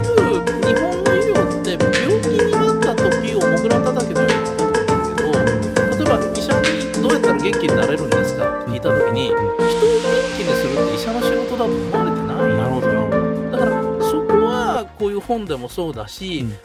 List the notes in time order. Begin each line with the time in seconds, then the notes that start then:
0.04 floor tom, shaker
0.17 A#1 F3 A#3 D4 A#4, kick, high bongo, shaker
0.33 shaker
0.47 cross-stick, closed hi-hat, high bongo, shaker
0.62 A#1 F3 A#3 D4 A#4 C5, kick, shaker
0.76 cross-stick, shaker
0.92 high bongo, shaker
1.06 A1 F3 A#3 D4 A#4 C5, kick, cross-stick, closed hi-hat, shaker
1.21 shaker
1.35 A#1 F3 A#3 D4 A#4 D5, kick, high bongo, shaker
1.51 high bongo, shaker
1.65 closed hi-hat, high bongo, shaker
1.80 C2 F3 A#3 D4 A#4 C5, kick, shaker
1.94 clap, shaker
2.10 shaker
2.23 F3 A#3 D4 A#4, closed hi-hat, low bongo, shaker
2.39 cross-stick, shaker
2.53 A1 E3 A3 C4 A4, high bongo, shaker
2.68 shaker
2.82 cross-stick, closed hi-hat, high bongo, shaker
2.98 A1 E3 A3 C4 A4 C5, kick, shaker
3.12 cross-stick, shaker
3.27 high bongo, shaker
3.41 G1 E3 A3 C4 A4 C5, closed hi-hat, shaker
3.57 shaker
3.70 A1 E3 A3 C4 A4 D5, kick, high bongo, shaker
3.86 high bongo, shaker
4.00 closed hi-hat, high bongo, shaker
4.15 A1 E3 A3 C4 A4 C5, shaker
4.30 A4, cross-stick, clap, shaker
4.45 shaker
4.59 A#1 A4, closed hi-hat, low bongo, shaker
4.75 cross-stick, shaker
4.88 D2 F3 A3 D4 A4, kick, high bongo, shaker
5.04 shaker
5.18 cross-stick, closed hi-hat, high bongo, shaker
5.33 D2 F3 A3 D4 A4 C5, kick, shaker
5.47 cross-stick, shaker
5.63 high bongo, shaker
5.76 C2 F3 A3 D4 A4 C5, kick, cross-stick, closed hi-hat, shaker
5.92 shaker
6.06 D2 F3 A3 D4 A4 D5, kick, high bongo, shaker
6.21 high bongo, shaker
6.35 closed hi-hat, high bongo, shaker
6.51 D2 F3 A3 D4 A4 C5, kick, shaker
6.65 clap, shaker
6.81 shaker
6.94 F3 A3 D4 A4, closed hi-hat, low bongo, shaker
7.10 cross-stick, shaker
7.23 G1 G3 A#3 D4 A#4, high bongo, shaker
7.39 shaker
7.53 cross-stick, closed hi-hat, high bongo, shaker
7.68 G1 G3 A#3 D4 A#4 C5, kick, high bongo, shaker
7.82 cross-stick, shaker
7.98 high bongo, shaker
8.11 F1 G3 A#3 D4 A#4 C5, kick, cross-stick, closed hi-hat, shaker
8.27 shaker
8.41 D5
8.86 C5
9.00 A#4
9.29 A#4
9.59 A#1 F3 A#3 D4 A#4, downlifter
10.04 F3 A#3 D4 A#4 C5
10.47 F3 A#3 D4 A#4 C5
10.76 F3 A#3 D4 A#4 D5
11.21 F3 A#3 D4 A#4 C5
11.64 F3 A#3 D4 A#4
11.94 A1 E3 A3 C4 A4
12.39 E3 A3 C4 A4 C5
12.82 E3 A3 C4 A4 C5
13.12 E3 A3 C4 A4 D5
13.57 E3 A3 C4 A4 C5
13.71 A4
14.00 A4
14.29 D2 F3 A3 D4 A4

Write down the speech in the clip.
ゆる日本の医療って病気になった時をもぐらたたきのように叩くんだけど、うん。例えば医者にどうやったら元気になれるんですかって聞いた時に、うんうん人を元気にするって医者の仕事だと思われてないなるほどなるほど。だからそこはこういう本でもそうだし、うん。